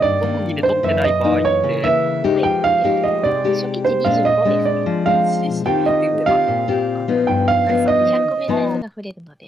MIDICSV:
0, 0, Header, 1, 3, 480
1, 0, Start_track
1, 0, Tempo, 402685
1, 989, Time_signature, 4, 2, 24, 8
1, 10515, End_track
2, 0, Start_track
2, 0, Title_t, "Grand piano"
2, 0, Program_c, 0, 0
2, 26, Note_on_c, 0, 74, 94
2, 754, Note_on_c, 0, 72, 89
2, 770, Note_off_c, 0, 74, 0
2, 999, Note_off_c, 0, 72, 0
2, 1005, Note_on_c, 0, 76, 76
2, 1241, Note_on_c, 0, 75, 98
2, 1244, Note_off_c, 0, 76, 0
2, 1725, Note_on_c, 0, 73, 97
2, 1730, Note_off_c, 0, 75, 0
2, 2189, Note_on_c, 0, 76, 96
2, 2212, Note_off_c, 0, 73, 0
2, 2636, Note_off_c, 0, 76, 0
2, 2899, Note_on_c, 0, 79, 88
2, 3146, Note_on_c, 0, 77, 104
2, 3152, Note_off_c, 0, 79, 0
2, 3617, Note_on_c, 0, 75, 81
2, 3642, Note_off_c, 0, 77, 0
2, 3855, Note_on_c, 0, 74, 88
2, 3871, Note_off_c, 0, 75, 0
2, 4534, Note_off_c, 0, 74, 0
2, 4583, Note_on_c, 0, 72, 79
2, 4821, Note_on_c, 0, 77, 85
2, 4833, Note_off_c, 0, 72, 0
2, 5065, Note_on_c, 0, 75, 98
2, 5072, Note_off_c, 0, 77, 0
2, 5546, Note_on_c, 0, 74, 76
2, 5561, Note_off_c, 0, 75, 0
2, 6027, Note_on_c, 0, 77, 88
2, 6042, Note_off_c, 0, 74, 0
2, 6474, Note_off_c, 0, 77, 0
2, 6747, Note_on_c, 0, 79, 79
2, 6989, Note_on_c, 0, 75, 87
2, 6995, Note_off_c, 0, 79, 0
2, 7465, Note_on_c, 0, 77, 101
2, 7483, Note_off_c, 0, 75, 0
2, 8667, Note_on_c, 0, 79, 82
2, 8702, Note_off_c, 0, 77, 0
2, 8915, Note_off_c, 0, 79, 0
2, 8915, Note_on_c, 0, 77, 106
2, 9358, Note_off_c, 0, 77, 0
2, 9391, Note_on_c, 0, 75, 98
2, 10301, Note_off_c, 0, 75, 0
2, 10515, End_track
3, 0, Start_track
3, 0, Title_t, "Nylon-string guitar"
3, 0, Program_c, 1, 24
3, 0, Note_on_c, 1, 51, 59
3, 0, Note_on_c, 1, 58, 52
3, 0, Note_on_c, 1, 62, 55
3, 35, Note_on_c, 1, 43, 69
3, 229, Note_off_c, 1, 51, 0
3, 233, Note_off_c, 1, 58, 0
3, 235, Note_off_c, 1, 62, 0
3, 273, Note_on_c, 1, 51, 60
3, 276, Note_on_c, 1, 58, 54
3, 283, Note_on_c, 1, 62, 57
3, 953, Note_off_c, 1, 51, 0
3, 956, Note_off_c, 1, 58, 0
3, 956, Note_off_c, 1, 62, 0
3, 969, Note_off_c, 1, 43, 0
3, 991, Note_on_c, 1, 42, 65
3, 994, Note_on_c, 1, 52, 58
3, 1000, Note_on_c, 1, 58, 50
3, 1002, Note_on_c, 1, 63, 53
3, 1300, Note_off_c, 1, 52, 0
3, 1301, Note_off_c, 1, 58, 0
3, 1305, Note_off_c, 1, 63, 0
3, 1473, Note_on_c, 1, 52, 56
3, 1478, Note_on_c, 1, 58, 57
3, 1485, Note_on_c, 1, 63, 64
3, 1928, Note_off_c, 1, 42, 0
3, 1948, Note_on_c, 1, 49, 67
3, 2153, Note_off_c, 1, 52, 0
3, 2155, Note_off_c, 1, 58, 0
3, 2159, Note_off_c, 1, 63, 0
3, 2187, Note_on_c, 1, 52, 64
3, 2196, Note_on_c, 1, 58, 60
3, 2631, Note_off_c, 1, 52, 0
3, 2633, Note_off_c, 1, 58, 0
3, 2667, Note_on_c, 1, 56, 70
3, 2672, Note_on_c, 1, 63, 55
3, 2672, Note_on_c, 1, 67, 76
3, 2885, Note_off_c, 1, 49, 0
3, 2900, Note_on_c, 1, 53, 65
3, 3349, Note_off_c, 1, 56, 0
3, 3350, Note_off_c, 1, 63, 0
3, 3352, Note_off_c, 1, 67, 0
3, 3380, Note_on_c, 1, 56, 59
3, 3384, Note_on_c, 1, 63, 54
3, 3394, Note_on_c, 1, 67, 64
3, 3841, Note_off_c, 1, 53, 0
3, 3869, Note_on_c, 1, 48, 66
3, 4066, Note_off_c, 1, 56, 0
3, 4069, Note_off_c, 1, 63, 0
3, 4071, Note_off_c, 1, 67, 0
3, 4101, Note_on_c, 1, 56, 55
3, 4106, Note_on_c, 1, 63, 53
3, 4110, Note_on_c, 1, 67, 64
3, 4787, Note_off_c, 1, 56, 0
3, 4790, Note_off_c, 1, 63, 0
3, 4790, Note_off_c, 1, 67, 0
3, 4805, Note_off_c, 1, 48, 0
3, 4828, Note_on_c, 1, 46, 60
3, 4828, Note_on_c, 1, 56, 48
3, 4836, Note_on_c, 1, 60, 57
3, 4841, Note_on_c, 1, 62, 66
3, 5137, Note_off_c, 1, 56, 0
3, 5141, Note_off_c, 1, 60, 0
3, 5144, Note_off_c, 1, 62, 0
3, 5306, Note_on_c, 1, 56, 65
3, 5312, Note_on_c, 1, 60, 56
3, 5322, Note_on_c, 1, 62, 61
3, 5765, Note_off_c, 1, 46, 0
3, 5795, Note_on_c, 1, 53, 68
3, 5989, Note_off_c, 1, 56, 0
3, 5992, Note_off_c, 1, 60, 0
3, 5997, Note_off_c, 1, 62, 0
3, 6029, Note_on_c, 1, 56, 54
3, 6037, Note_on_c, 1, 60, 59
3, 6039, Note_on_c, 1, 62, 61
3, 6711, Note_off_c, 1, 56, 0
3, 6713, Note_off_c, 1, 60, 0
3, 6715, Note_off_c, 1, 62, 0
3, 6727, Note_off_c, 1, 53, 0
3, 6743, Note_on_c, 1, 51, 64
3, 6748, Note_on_c, 1, 60, 52
3, 6750, Note_on_c, 1, 65, 50
3, 6757, Note_on_c, 1, 67, 55
3, 7429, Note_off_c, 1, 60, 0
3, 7431, Note_off_c, 1, 65, 0
3, 7434, Note_off_c, 1, 67, 0
3, 7474, Note_on_c, 1, 60, 52
3, 7480, Note_on_c, 1, 65, 61
3, 7480, Note_on_c, 1, 67, 62
3, 7682, Note_off_c, 1, 51, 0
3, 7722, Note_on_c, 1, 46, 64
3, 7913, Note_off_c, 1, 60, 0
3, 7915, Note_off_c, 1, 65, 0
3, 7916, Note_off_c, 1, 67, 0
3, 7960, Note_on_c, 1, 60, 57
3, 7963, Note_on_c, 1, 65, 59
3, 7972, Note_on_c, 1, 67, 66
3, 8396, Note_off_c, 1, 60, 0
3, 8396, Note_off_c, 1, 65, 0
3, 8402, Note_off_c, 1, 67, 0
3, 8438, Note_on_c, 1, 53, 58
3, 8444, Note_on_c, 1, 59, 62
3, 8450, Note_on_c, 1, 63, 66
3, 8651, Note_off_c, 1, 46, 0
3, 8677, Note_on_c, 1, 43, 67
3, 9114, Note_off_c, 1, 53, 0
3, 9118, Note_off_c, 1, 59, 0
3, 9119, Note_off_c, 1, 63, 0
3, 9163, Note_on_c, 1, 53, 54
3, 9168, Note_on_c, 1, 59, 58
3, 9176, Note_on_c, 1, 63, 58
3, 9608, Note_off_c, 1, 43, 0
3, 9800, Note_off_c, 1, 53, 0
3, 9803, Note_off_c, 1, 59, 0
3, 9807, Note_off_c, 1, 63, 0
3, 10111, Note_on_c, 1, 53, 53
3, 10120, Note_on_c, 1, 59, 54
3, 10120, Note_on_c, 1, 63, 70
3, 10515, Note_off_c, 1, 53, 0
3, 10515, Note_off_c, 1, 59, 0
3, 10515, Note_off_c, 1, 63, 0
3, 10515, End_track
0, 0, End_of_file